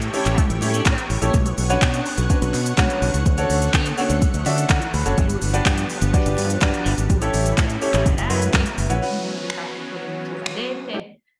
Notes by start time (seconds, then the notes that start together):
Already playing: E3 G3 A3 G4 C#5
0.02 closed hi-hat, shaker
0.14 C#4 E4 G4 A4 C#5, open hi-hat, shaker
0.26 A1, clap, closed hi-hat, shaker
0.38 kick, closed hi-hat, shaker
0.50 A1, closed hi-hat, shaker
0.61 A2 C#4 E4 G4 A4 C#5, clap, open hi-hat, shaker
0.74 closed hi-hat, shaker
0.86 A2, kick, clap, closed hi-hat, shaker
0.98 closed hi-hat, shaker
1.10 A1, open hi-hat, shaker
1.22 A#1 C#4 E4 G4 A4 C#5, closed hi-hat, shaker
1.34 B1 D3 B3 F#5, kick, closed hi-hat, shaker
1.46 closed hi-hat, shaker
1.58 B1, open hi-hat, shaker
1.70 C#4 D4 F#4 B4 C#5, closed hi-hat, shaker
1.82 B2, kick, clap, closed hi-hat, shaker
1.94 closed hi-hat, shaker
2.06 open hi-hat, shaker
2.18 B1, closed hi-hat, shaker
2.30 C#4 D4 F#4 B4 C#5, kick, closed hi-hat, shaker
2.42 B1, closed hi-hat, shaker
2.54 B2, clap, open hi-hat, shaker
2.66 closed hi-hat, shaker
2.78 B2 C#4 D4 F#4 B4 C#5, kick, clap, closed hi-hat, shaker
2.90 closed hi-hat, shaker
3.02 B1, open hi-hat, shaker
3.14 C#2, closed hi-hat, shaker
3.26 D2 A3, kick, closed hi-hat, shaker
3.38 C#4 D4 F#4 A4 C#5, closed hi-hat, shaker
3.50 D2, open hi-hat, shaker
3.62 closed hi-hat, shaker
3.74 D3, kick, clap, closed hi-hat, shaker
3.86 closed hi-hat, shaker
3.98 C#4 D4 F#4 A4 C#5, open hi-hat, shaker
4.10 D2, closed hi-hat, shaker
4.22 kick, closed hi-hat, shaker
4.34 D2, closed hi-hat, shaker
4.46 D3 C#4 D4 F#4 A4 D5 E5, clap, open hi-hat, shaker
4.58 closed hi-hat, shaker
4.70 D3 F#5, kick, clap, closed hi-hat, shaker
4.82 closed hi-hat, shaker
4.94 D2 B5, open hi-hat, shaker
5.05 F#1 C#4 D4 F#4 A4 C#5, closed hi-hat, shaker
5.18 G1 G3 B3, kick, closed hi-hat, shaker
5.30 closed hi-hat, shaker
5.42 G1, open hi-hat, shaker
5.53 D4 F#4 G4 B4 D5, closed hi-hat, shaker
5.66 G2, kick, clap, closed hi-hat, shaker
5.78 closed hi-hat, shaker
5.90 open hi-hat, shaker
6.02 G1, closed hi-hat, shaker
6.13 D4 F#4 G4 B4 D5, kick, closed hi-hat, shaker
6.26 G1, closed hi-hat, shaker
6.38 G2, clap, open hi-hat, shaker
6.50 closed hi-hat, shaker
6.61 G2 D4 F#4 G4 B4 D5, kick, clap, closed hi-hat, shaker
6.74 closed hi-hat, shaker
6.86 G1, open hi-hat, shaker
6.98 G#1, closed hi-hat, shaker
7.10 A1 C#3 E3 A3 E4, kick, closed hi-hat, shaker
7.22 C#4 E4 G4 A4 C#5, closed hi-hat, shaker
7.34 A1, open hi-hat, shaker
7.46 closed hi-hat, shaker
7.58 A2, kick, clap, closed hi-hat, shaker
7.70 closed hi-hat, shaker
7.82 C#4 E4 G4 A4 C#5, open hi-hat, shaker
7.94 A1, clap, closed hi-hat, shaker
8.06 F#1 F#3 B3, kick, closed hi-hat, shaker
8.18 F#1, closed hi-hat, shaker
8.29 F#2 C#4 E4 F#4 B4 C#5, open hi-hat, shaker
8.42 closed hi-hat, shaker
8.54 F#2, kick, clap, closed hi-hat, shaker
8.66 closed hi-hat, shaker
8.78 F#1, open hi-hat, shaker
8.89 A#1 C#4 E4 F#4 B4 C#5, closed hi-hat, shaker
9.01 F#3 B3 C#4 F#4 B4, downlifter
9.50 finger snap
10.46 finger snap
10.93 G3 A3 D4 E4 G4 A4